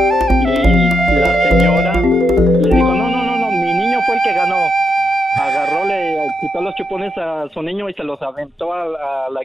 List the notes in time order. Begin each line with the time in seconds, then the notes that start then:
Already playing: G4 D5 G5
0.10 C5 A5, djembe slap
0.21 djembe slap, djembe tone
0.28 C4 G5, djembe slap, djembe bass
0.45 C5 E5, djembe slap
0.56 djembe slap
0.63 F3 F5, djembe slap, djembe bass
0.74 djembe slap, djembe tone
0.91 F5, djembe slap
0.99 E5, djembe slap
1.08 D5, djembe slap, djembe bass
1.16 A4 C5
1.24 E5, djembe slap, djembe tone
1.34 D5, djembe slap
1.42 C5
1.51 F3 B4, djembe slap, djembe bass
1.60 C5, djembe slap
1.68 D5
1.77 E5, djembe slap, djembe tone
1.86 F5
1.94 F4, djembe slap, djembe bass
2.03 C4 G4
2.12 A4, djembe slap
2.21 B4, djembe slap
2.29 G4, djembe slap, djembe tone
2.37 F3 A4, djembe bass
2.46 B4
2.55 C5
2.63 A4, djembe slap
2.71 C4 G5, djembe bass
2.76 C5
2.80 C6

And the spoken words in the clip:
Y la señora le dijo, no, no, no, no, mi niño fue el que ganó. Agarró, le quitó los chupones a su niño y se los aventó a, a la